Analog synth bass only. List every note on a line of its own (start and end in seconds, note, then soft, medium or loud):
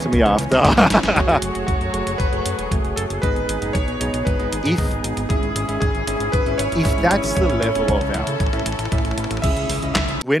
0.13 0.22 C#2 loud
0.26 0.35 C#2 medium
0.39 0.48 C#2 medium
0.52 0.61 C#2 medium
0.65 0.74 G#1 loud
0.78 0.87 G#1 medium
0.90 1.00 G#1 medium
1.03 1.13 G#1 medium
1.16 1.26 F#1 loud
1.29 1.38 F#1 medium
1.42 1.51 F#1 medium
1.55 1.64 F#1 medium
1.68 1.77 F#1 loud
1.81 1.90 F#1 medium
1.94 2.03 F#1 medium
2.07 2.16 F#1 medium
2.20 2.29 F#1 loud
2.33 2.42 F#1 medium
2.46 2.55 F#1 medium
2.59 2.68 E1 medium
2.71 2.81 F#1 loud
2.84 2.94 F#1 medium
2.97 3.07 F#1 medium
3.10 3.19 F#1 medium
3.23 3.32 G#1 loud
3.36 3.45 G#1 medium
3.49 3.58 G#1 medium
3.62 3.71 F#1 medium
3.75 3.84 B1 loud
3.88 3.97 B1 medium
4.01 4.10 B1 medium
4.14 4.23 B1 medium
4.27 4.36 G#1 loud
4.39 4.49 G#1 medium
4.52 4.62 G#1 medium
4.65 4.75 G#1 medium
4.78 4.88 G#1 loud
4.91 5.00 G#1 medium
5.04 5.13 G#1 medium
5.17 5.26 G#1 medium
5.30 5.39 G#1 loud
5.43 5.52 G#1 medium
5.56 5.65 G#1 medium
5.69 5.78 G#1 medium
5.82 5.91 G#1 loud
5.94 6.04 G#1 medium
6.07 6.17 G#1 medium
6.20 6.30 G#1 medium
6.33 6.43 G#1 loud
6.46 6.56 G#1 medium
6.59 6.69 G#1 medium
6.72 6.81 F#1 medium
6.85 6.94 G#1 loud
6.98 7.07 G#1 medium
7.11 7.20 G#1 medium
7.24 7.33 G#1 medium
7.37 7.46 A1 loud
7.50 7.59 A1 medium
7.63 7.72 A1 medium
7.75 7.85 E1 medium
7.89 7.98 C#2 loud
8.01 8.11 C#2 medium
8.14 8.24 C#2 medium
8.27 8.37 C#2 medium
8.40 8.50 A1 loud
8.53 8.62 A1 medium
8.66 8.75 A1 medium
8.79 8.88 A1 medium
8.92 9.01 A1 loud
9.05 9.14 A1 medium
9.18 9.27 A1 medium
9.31 9.40 A1 medium
9.44 9.53 C#2 loud
9.57 9.66 C#2 medium
9.70 9.79 C#2 medium
9.83 9.92 C#2 medium
9.96 10.05 C#2 loud
10.09 10.18 C#2 medium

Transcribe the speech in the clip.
to me after. if, if that's the level of our prayer, we're